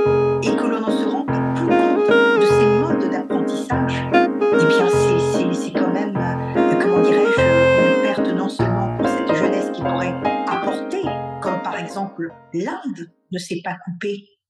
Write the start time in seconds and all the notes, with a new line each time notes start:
Already playing: G#4
0.05 F1
0.46 G#3 A#3 C4 C#4 D#4
0.87 G#3 A#3 C4 C#4 D#4
1.28 F1 F2
1.67 G#3 A#3 C4 C#4 D#4 F4
1.96 G#4
2.08 G#3 A#3 C4 C#4 D#4 A#4
2.37 G#4
2.49 F1
2.89 G#3 A#3 C4 C#4 D#4
3.30 G#3 A#3 C4 C#4 D#4
3.71 F1 F2
4.11 G#3 A#3 C4 C#4 D#4 F4
4.41 G#4
4.52 G#3 A#3 C4 C#4 D#4 A#4
4.81 G#4
4.93 F1
5.34 G#3 A#3 C4 C#4 D#4
5.74 G#3 A#3 C4 C#4 D#4
6.15 F1 F2
6.55 G#3 A#3 C4 C#4 D#4 F4
6.84 G#4
6.95 G#3 A#3 C4 C#4 D#4
7.25 A#4
7.37 F1 F2 C5
7.78 G#3 A#3 C4 C#4 D#4
8.17 G#3 A#3 C4 C#4 D#4
8.59 A#1 A#2
8.99 G#3 A#3 C4 C#4 D#4
9.04 F4 C5 C#5 F5
9.29 D#4 A#4 C5 D#5
9.40 G#3 A#3 C4 C#4 D#4 F4 G#4 C5
9.81 F1 F2
9.85 F4 C5 C#5 F5
10.22 G#3 A#3 C4 C#4 D#4 G#4 D#5 F5 G#5
10.51 G4 G5
10.62 G#3 A#3 C4 C#4 D#4
10.67 D#4 A#4 C5 D#5
11.03 F1 G#4 D#5 F5 G#5
11.43 G#3 A#3 C4 C#4 D#4 A#4 D#5 A#5
11.48 F5
11.72 G#4 D#5 F5 G#5
11.84 G#3 A#3 C4 C#4 D#4
11.90 F4 C5 C#5 F5
12.25 F1
12.30 A#4 D#5 F5 A#5
12.66 G#3 A#3 C4 C#4 D#4
13.07 G#3 A#3 C4 C#4 D#4